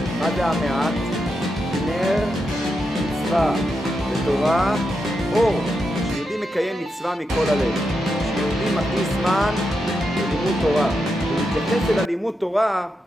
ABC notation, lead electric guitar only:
X:1
M:4/4
L:1/16
Q:1/4=199
K:C
V:1 name="Lead electric guitar"
z2 [Dd]2 [Ff]4 [Ee]3 [Dd]3 [Ff]2 | [Gg]3 [Gg]3 [Aa]2 [Ff]6 z2 | z2 [^F^f]2 [Aa]4 [Ff]2 [Ee]4 [Dd]2 | z2 [Ee]2 [Aa]4 [Gg]2 [Ff]4 [Ee]2 |
z2 [Dd]2 [Ff]2 [Dd]2 [Ee]2 [Dd]2 [Ee]2 [Ff]2 | [Dd]2 [Cc]4 [B,B]4 [Aa]4 z2 | [Gg]4 [Ee]2 [Dd]2 [Cc]4 [Dd]4 | [Cc]8- [Cc]2 [Aa]6 |
[Gg]4 [Ff]4 [Aa]4 [Ee]2 [Ee]2 | [Dd]4 [Ee]2 [Ee]2 [Gg]2 [Aa]4 z2 |]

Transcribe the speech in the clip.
מה זה המעט? כי נר, מצווה ותורה, אור. כשיהודי מקיים מצווה מכל הלב, כשיהודי מקדיש זמן ללימוד תורה, והוא מתייחס אל הלימוד תורה